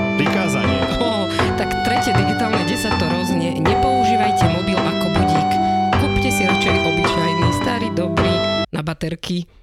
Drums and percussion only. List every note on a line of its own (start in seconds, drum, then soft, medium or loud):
0.08 cajon slap soft
0.26 cajon slap medium
0.64 cajon bass medium
0.64 cajon slap soft
0.82 cajon slap medium
1.39 cajon bass medium
1.39 cajon slap medium
1.78 cajon slap soft
1.96 cajon slap medium
2.15 cajon bass medium
2.34 cajon slap soft
2.53 cajon slap medium
2.91 cajon bass medium
2.91 cajon slap soft
3.10 cajon slap medium
3.65 cajon bass medium
3.65 cajon slap medium
4.04 cajon slap soft
4.23 cajon slap medium
4.41 cajon bass medium
4.60 cajon slap soft
4.77 cajon slap medium
5.16 cajon bass medium
5.16 cajon slap soft
5.35 cajon slap medium
5.93 cajon bass loud
5.93 cajon slap medium
6.49 cajon slap medium
6.68 cajon bass loud
6.68 cajon slap soft
6.87 cajon slap soft
7.04 cajon slap medium
7.24 cajon slap soft
7.42 cajon bass medium
7.61 cajon slap medium
8.17 cajon bass medium
8.17 cajon slap medium
8.55 cajon slap soft